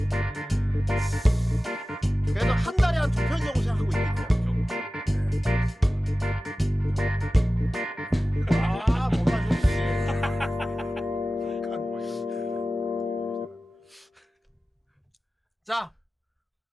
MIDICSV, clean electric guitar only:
0, 0, Header, 1, 2, 480
1, 0, Start_track
1, 0, Key_signature, -2, "minor"
1, 0, Tempo, 761421
1, 311, Time_signature, 4, 2, 24, 8
1, 9452, End_track
2, 0, Start_track
2, 0, Title_t, "Clean electric guitar"
2, 0, Program_c, 0, 27
2, 72, Note_on_c, 0, 62, 86
2, 78, Note_on_c, 0, 65, 90
2, 80, Note_on_c, 0, 70, 84
2, 177, Note_off_c, 0, 62, 0
2, 180, Note_off_c, 0, 65, 0
2, 181, Note_off_c, 0, 70, 0
2, 225, Note_on_c, 0, 70, 57
2, 230, Note_on_c, 0, 65, 65
2, 234, Note_on_c, 0, 62, 54
2, 273, Note_off_c, 0, 70, 0
2, 275, Note_off_c, 0, 65, 0
2, 277, Note_off_c, 0, 62, 0
2, 560, Note_on_c, 0, 62, 88
2, 565, Note_on_c, 0, 65, 86
2, 565, Note_on_c, 0, 70, 89
2, 661, Note_off_c, 0, 62, 0
2, 664, Note_off_c, 0, 65, 0
2, 664, Note_off_c, 0, 70, 0
2, 710, Note_on_c, 0, 70, 55
2, 711, Note_on_c, 0, 65, 54
2, 717, Note_on_c, 0, 62, 44
2, 755, Note_off_c, 0, 65, 0
2, 755, Note_off_c, 0, 70, 0
2, 758, Note_off_c, 0, 62, 0
2, 1038, Note_on_c, 0, 62, 88
2, 1040, Note_on_c, 0, 65, 91
2, 1045, Note_on_c, 0, 70, 90
2, 1140, Note_off_c, 0, 62, 0
2, 1142, Note_off_c, 0, 65, 0
2, 1144, Note_off_c, 0, 70, 0
2, 1190, Note_on_c, 0, 70, 61
2, 1193, Note_on_c, 0, 65, 57
2, 1197, Note_on_c, 0, 62, 53
2, 1235, Note_off_c, 0, 70, 0
2, 1237, Note_off_c, 0, 65, 0
2, 1239, Note_off_c, 0, 62, 0
2, 1520, Note_on_c, 0, 62, 101
2, 1525, Note_on_c, 0, 65, 111
2, 1527, Note_on_c, 0, 70, 108
2, 1622, Note_off_c, 0, 62, 0
2, 1624, Note_off_c, 0, 65, 0
2, 1625, Note_off_c, 0, 70, 0
2, 1994, Note_on_c, 0, 62, 78
2, 1997, Note_on_c, 0, 65, 82
2, 2003, Note_on_c, 0, 70, 89
2, 2099, Note_off_c, 0, 62, 0
2, 2101, Note_off_c, 0, 65, 0
2, 2103, Note_off_c, 0, 70, 0
2, 2145, Note_on_c, 0, 70, 58
2, 2152, Note_on_c, 0, 65, 61
2, 2156, Note_on_c, 0, 62, 51
2, 2193, Note_off_c, 0, 70, 0
2, 2197, Note_off_c, 0, 65, 0
2, 2199, Note_off_c, 0, 62, 0
2, 2479, Note_on_c, 0, 62, 97
2, 2480, Note_on_c, 0, 65, 84
2, 2485, Note_on_c, 0, 70, 92
2, 2582, Note_off_c, 0, 62, 0
2, 2582, Note_off_c, 0, 65, 0
2, 2585, Note_off_c, 0, 70, 0
2, 2628, Note_on_c, 0, 70, 53
2, 2632, Note_on_c, 0, 65, 48
2, 2636, Note_on_c, 0, 62, 43
2, 2675, Note_off_c, 0, 70, 0
2, 2677, Note_off_c, 0, 65, 0
2, 2679, Note_off_c, 0, 62, 0
2, 2958, Note_on_c, 0, 62, 86
2, 2963, Note_on_c, 0, 65, 92
2, 2967, Note_on_c, 0, 70, 87
2, 3062, Note_off_c, 0, 62, 0
2, 3064, Note_off_c, 0, 65, 0
2, 3066, Note_off_c, 0, 70, 0
2, 3112, Note_on_c, 0, 70, 68
2, 3117, Note_on_c, 0, 65, 65
2, 3119, Note_on_c, 0, 62, 56
2, 3158, Note_off_c, 0, 70, 0
2, 3160, Note_off_c, 0, 65, 0
2, 3161, Note_off_c, 0, 62, 0
2, 3436, Note_on_c, 0, 62, 99
2, 3439, Note_on_c, 0, 65, 112
2, 3444, Note_on_c, 0, 70, 101
2, 3541, Note_off_c, 0, 62, 0
2, 3542, Note_off_c, 0, 65, 0
2, 3545, Note_off_c, 0, 70, 0
2, 3915, Note_on_c, 0, 62, 78
2, 3919, Note_on_c, 0, 65, 78
2, 3921, Note_on_c, 0, 70, 88
2, 4021, Note_off_c, 0, 62, 0
2, 4023, Note_off_c, 0, 65, 0
2, 4024, Note_off_c, 0, 70, 0
2, 4067, Note_on_c, 0, 70, 62
2, 4071, Note_on_c, 0, 65, 55
2, 4074, Note_on_c, 0, 62, 47
2, 4115, Note_off_c, 0, 70, 0
2, 4118, Note_off_c, 0, 65, 0
2, 4119, Note_off_c, 0, 62, 0
2, 4397, Note_on_c, 0, 62, 76
2, 4400, Note_on_c, 0, 65, 84
2, 4405, Note_on_c, 0, 70, 81
2, 4502, Note_off_c, 0, 62, 0
2, 4503, Note_off_c, 0, 65, 0
2, 4506, Note_off_c, 0, 70, 0
2, 4547, Note_on_c, 0, 70, 51
2, 4553, Note_on_c, 0, 65, 49
2, 4555, Note_on_c, 0, 62, 42
2, 4596, Note_off_c, 0, 70, 0
2, 4599, Note_off_c, 0, 65, 0
2, 4600, Note_off_c, 0, 62, 0
2, 4876, Note_on_c, 0, 62, 92
2, 4881, Note_on_c, 0, 65, 86
2, 4885, Note_on_c, 0, 70, 88
2, 4982, Note_off_c, 0, 62, 0
2, 4985, Note_off_c, 0, 65, 0
2, 4986, Note_off_c, 0, 70, 0
2, 5027, Note_on_c, 0, 70, 61
2, 5033, Note_on_c, 0, 65, 54
2, 5037, Note_on_c, 0, 62, 44
2, 5076, Note_off_c, 0, 70, 0
2, 5079, Note_off_c, 0, 65, 0
2, 5081, Note_off_c, 0, 62, 0
2, 5359, Note_on_c, 0, 62, 88
2, 5360, Note_on_c, 0, 65, 97
2, 5365, Note_on_c, 0, 70, 91
2, 5463, Note_off_c, 0, 62, 0
2, 5464, Note_off_c, 0, 65, 0
2, 5466, Note_off_c, 0, 70, 0
2, 5838, Note_on_c, 0, 62, 71
2, 5842, Note_on_c, 0, 65, 72
2, 5846, Note_on_c, 0, 70, 83
2, 5943, Note_off_c, 0, 62, 0
2, 5945, Note_off_c, 0, 65, 0
2, 5947, Note_off_c, 0, 70, 0
2, 5988, Note_on_c, 0, 70, 66
2, 5994, Note_on_c, 0, 65, 62
2, 5996, Note_on_c, 0, 62, 55
2, 6037, Note_off_c, 0, 70, 0
2, 6040, Note_off_c, 0, 65, 0
2, 6041, Note_off_c, 0, 62, 0
2, 6071, Note_on_c, 0, 62, 75
2, 6092, Note_on_c, 0, 65, 88
2, 6105, Note_on_c, 0, 70, 90
2, 8540, Note_off_c, 0, 62, 0
2, 8560, Note_off_c, 0, 65, 0
2, 8574, Note_off_c, 0, 70, 0
2, 9452, End_track
0, 0, End_of_file